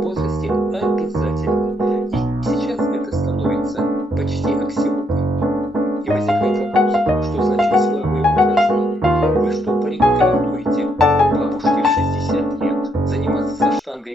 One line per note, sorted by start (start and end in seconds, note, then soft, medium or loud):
0.16 0.44 D#2 medium
0.49 0.70 G#3 soft
0.49 0.70 A#3 soft
0.49 0.70 B3 soft
0.49 0.70 F#4 medium
0.81 1.03 G#3 medium
0.81 1.03 A#3 soft
0.81 1.03 B3 soft
0.81 1.03 F#4 medium
1.15 1.42 D#2 medium
1.47 1.68 G#3 medium
1.47 1.68 A#3 soft
1.47 1.68 B3 soft
1.47 1.68 F#4 medium
1.79 2.01 G#3 soft
1.79 2.01 A#3 soft
1.79 2.01 B3 soft
1.79 2.01 F#4 medium
2.13 2.41 B1 medium
2.46 2.67 A3 medium
2.46 2.67 B3 soft
2.46 2.67 C#4 soft
2.46 2.67 D4 medium
2.78 3.00 A3 medium
2.78 3.00 B3 soft
2.78 3.00 C#4 soft
2.78 3.00 D4 medium
3.12 3.40 F#1 medium
3.44 3.65 A3 medium
3.44 3.66 B3 soft
3.44 3.66 C#4 soft
3.44 3.66 D4 medium
3.78 3.99 A3 soft
3.78 3.99 B3 soft
3.78 3.99 C#4 soft
3.78 3.99 D4 medium
4.11 4.38 F#1 medium
4.44 4.64 A3 soft
4.44 4.65 B3 soft
4.44 4.65 C#4 soft
4.44 4.65 D4 medium
4.76 4.97 A3 medium
4.76 4.97 B3 soft
4.76 4.97 C#4 soft
4.76 4.97 D4 medium
5.09 5.37 F#1 medium
5.41 5.63 A3 soft
5.41 5.63 B3 soft
5.41 5.63 C#4 soft
5.41 5.63 D4 medium
5.74 5.95 A3 medium
5.74 5.96 B3 soft
5.74 5.96 C#4 soft
5.74 5.96 D4 medium
6.08 6.35 G#2 medium
6.08 6.28 D#5 medium
6.28 6.70 F5 medium
6.41 6.61 G#3 soft
6.41 6.62 A#3 soft
6.41 6.62 B3 soft
6.41 6.62 F#4 medium
6.73 6.94 G#3 medium
6.73 6.94 A#3 soft
6.73 6.94 B3 soft
6.73 6.94 F#4 medium
6.73 6.93 F#5 medium
6.94 7.06 F5 medium
7.06 7.34 D#2 medium
7.06 7.34 D#3 medium
7.06 7.26 D#5 medium
7.38 7.59 G#3 medium
7.38 7.59 A#3 soft
7.38 7.59 B3 soft
7.38 7.60 F#4 medium
7.59 7.71 F5 medium
7.71 7.92 G#3 medium
7.71 7.92 A#3 soft
7.71 7.92 B3 soft
7.71 7.92 F#4 medium
7.71 8.21 F#5 medium
8.03 8.31 D#2 medium
8.24 8.36 G#5 medium
8.36 8.57 G#3 medium
8.36 8.57 A#3 soft
8.36 8.57 B3 soft
8.36 8.58 F#4 medium
8.36 8.57 F#5 medium
8.57 8.64 F5 loud
8.69 8.90 G#3 medium
8.69 8.90 A#3 soft
8.69 8.90 B3 soft
8.69 8.91 F#4 medium
9.02 9.30 D#2 medium
9.02 9.22 F4 medium
9.02 9.22 F5 medium
9.22 9.34 D#4 medium
9.22 9.35 A#4 medium
9.22 9.35 B4 medium
9.22 9.34 D#5 medium
9.34 9.56 G#3 soft
9.34 9.56 A#3 soft
9.34 9.56 B3 soft
9.34 9.56 F#4 medium
9.67 9.88 G#3 medium
9.67 9.88 A#3 soft
9.67 9.89 B3 soft
9.67 9.89 F#4 medium
10.00 10.28 B1 medium
10.00 10.28 B2 medium
10.00 10.21 G#4 medium
10.00 10.20 G#5 medium
10.20 10.33 F#4 medium
10.20 10.33 C#5 medium
10.20 10.33 D5 medium
10.20 10.32 F#5 medium
10.33 10.54 A3 medium
10.33 10.54 B3 soft
10.33 10.54 C#4 soft
10.33 10.54 D4 medium
10.65 10.87 A3 medium
10.65 10.87 B3 soft
10.65 10.87 C#4 medium
10.65 10.87 D4 medium
10.98 11.26 F#1 medium
10.98 11.19 A4 medium
10.98 11.19 D5 medium
10.98 11.19 F#5 medium
10.98 11.19 A5 loud
11.19 11.27 G#4 medium
11.19 11.26 G#5 medium
11.31 11.52 A3 medium
11.31 11.52 B3 soft
11.31 11.52 C#4 soft
11.31 11.52 D4 medium
11.64 11.85 A3 medium
11.64 11.85 B3 medium
11.64 11.85 C#4 soft
11.64 11.85 D4 medium
11.64 11.84 G#5 medium
11.85 12.26 A5 medium
11.96 12.24 F#1 medium
12.29 12.50 A3 medium
12.29 12.50 B3 soft
12.29 12.50 C#4 soft
12.29 12.50 D4 medium
12.61 12.82 A3 medium
12.61 12.82 B3 soft
12.61 12.82 C#4 medium
12.61 12.82 D4 medium
12.94 13.22 F#1 medium
13.26 13.48 A3 medium
13.26 13.48 B3 soft
13.26 13.48 C#4 soft
13.26 13.48 D4 medium
13.60 13.79 A3 medium
13.60 13.79 B3 medium
13.60 13.79 C#4 soft
13.60 13.79 D4 medium
13.60 13.79 G#5 medium